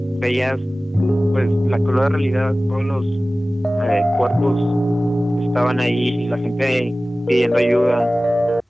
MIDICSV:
0, 0, Header, 1, 2, 480
1, 0, Start_track
1, 0, Tempo, 967742
1, 487, Time_signature, 4, 2, 24, 8
1, 4267, End_track
2, 0, Start_track
2, 0, Title_t, "Tine electric piano"
2, 0, Program_c, 0, 4
2, 0, Control_c, 0, 64, 127
2, 0, Note_on_c, 0, 44, 78
2, 0, Note_on_c, 0, 51, 73
2, 0, Note_on_c, 0, 59, 71
2, 0, Note_on_c, 0, 61, 69
2, 0, Note_on_c, 0, 66, 76
2, 0, Note_on_c, 0, 70, 89
2, 458, Note_off_c, 0, 44, 0
2, 462, Note_off_c, 0, 51, 0
2, 466, Note_off_c, 0, 59, 0
2, 468, Note_on_c, 0, 44, 79
2, 470, Note_off_c, 0, 61, 0
2, 474, Note_off_c, 0, 66, 0
2, 482, Note_on_c, 0, 54, 70
2, 493, Control_c, 0, 64, 0
2, 495, Note_off_c, 0, 70, 0
2, 496, Note_on_c, 0, 60, 76
2, 509, Note_on_c, 0, 66, 70
2, 530, Note_off_c, 0, 66, 0
2, 541, Note_on_c, 0, 68, 88
2, 571, Control_c, 0, 64, 127
2, 1809, Note_on_c, 0, 75, 66
2, 1922, Note_off_c, 0, 75, 0
2, 1928, Note_on_c, 0, 77, 74
2, 2041, Note_off_c, 0, 77, 0
2, 2049, Note_on_c, 0, 78, 69
2, 2137, Note_off_c, 0, 44, 0
2, 2144, Note_off_c, 0, 54, 0
2, 2148, Note_on_c, 0, 46, 78
2, 2151, Note_off_c, 0, 60, 0
2, 2161, Note_on_c, 0, 53, 74
2, 2172, Control_c, 0, 64, 0
2, 2174, Note_off_c, 0, 68, 0
2, 2175, Note_on_c, 0, 62, 74
2, 2189, Note_on_c, 0, 68, 92
2, 2263, Control_c, 0, 64, 127
2, 2276, Note_off_c, 0, 78, 0
2, 3609, Note_on_c, 0, 70, 64
2, 3722, Note_off_c, 0, 70, 0
2, 3729, Note_on_c, 0, 74, 73
2, 3956, Note_off_c, 0, 74, 0
2, 3968, Note_on_c, 0, 77, 72
2, 4057, Note_off_c, 0, 46, 0
2, 4064, Note_off_c, 0, 53, 0
2, 4071, Note_off_c, 0, 62, 0
2, 4078, Note_off_c, 0, 68, 0
2, 4081, Note_off_c, 0, 77, 0
2, 4088, Note_on_c, 0, 74, 75
2, 4201, Note_off_c, 0, 74, 0
2, 4208, Note_on_c, 0, 70, 68
2, 4267, Note_off_c, 0, 70, 0
2, 4267, End_track
0, 0, End_of_file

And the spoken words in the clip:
veías pues la cruda realidad, todos los eh, cuerpos estaban ahí, la gente pidiendo ayuda